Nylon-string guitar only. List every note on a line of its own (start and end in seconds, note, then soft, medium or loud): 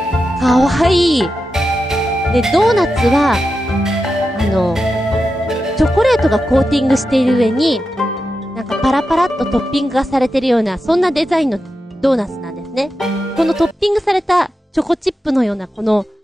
0.10 0.80 F2 medium
0.47 1.04 C4 soft
0.47 1.04 F4 soft
0.47 1.04 A4 medium
0.84 1.52 C3 medium
1.19 1.47 C4 soft
1.19 1.47 F4 soft
1.19 1.48 A4 medium
1.55 2.24 D3 medium
1.90 2.47 D4 soft
1.90 2.47 F4 soft
1.90 2.48 A4 medium
2.29 2.96 A2 medium
2.62 2.90 D4 medium
2.62 2.90 F4 soft
2.62 2.91 A4 medium
2.97 3.66 C3 medium
3.33 3.90 C4 soft
3.33 3.90 E4 soft
3.33 3.90 G4 medium
3.69 4.38 G2 medium
4.04 4.32 C4 soft
4.04 4.32 E4 soft
4.04 4.33 G4 medium
4.41 5.10 A2 medium
4.75 5.32 C#4 soft
4.75 5.33 E4 soft
4.75 5.33 A4 soft
5.11 5.80 E2 medium
5.46 5.75 C#4 medium
5.46 5.76 E4 soft
5.46 5.76 A4 medium
5.82 6.52 D3 medium
6.17 6.75 D4 soft
6.17 6.76 F4 soft
6.17 6.75 A4 medium
6.53 7.23 A2 medium
6.88 7.18 D4 medium
6.88 7.18 F4 soft
6.88 7.18 A4 medium
7.24 8.65 G2 medium
7.97 8.67 G3 soft
7.97 8.67 A#3 soft
7.97 8.67 D4 soft
8.68 10.08 C3 medium
9.38 10.09 G3 soft
9.38 10.09 C4 soft
9.38 10.10 E4 soft
10.10 11.52 D3 medium
10.84 11.54 A3 soft
10.84 11.55 D4 soft
10.84 11.55 F4 soft
11.56 12.97 F3 medium
12.27 12.98 C4 soft
12.27 12.99 F4 soft
12.27 12.99 A4 soft
13.01 13.71 G3 medium
13.36 13.71 D4 soft
13.36 13.71 G4 soft
13.36 13.71 A#4 soft